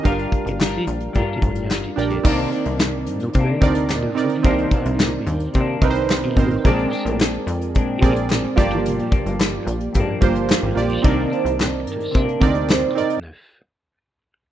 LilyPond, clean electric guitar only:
\new Staff \with { instrumentName = "Clean electric guitar" } { \time 4/4 \key c \minor \tempo 4 = 109 <g d' f' bes'>4 <g d' f' bes'>4 <g d' f' bes'>2 | <c ees bes d'>8 <ees bes d'>4. <c bes d'>2 | <c ees bes d'>8 <ees bes d'>4. <c ees bes d'>2 | <bes, aes c' d'>8 <aes c' d'>4. <bes, aes c' d'>4. <g, f bes d'>8~ |
<g, f bes d'>8 <f bes d'>4. <g, f bes d'>2 | <c ees bes d'>8 <ees bes d'>4. <c bes d'>2 | }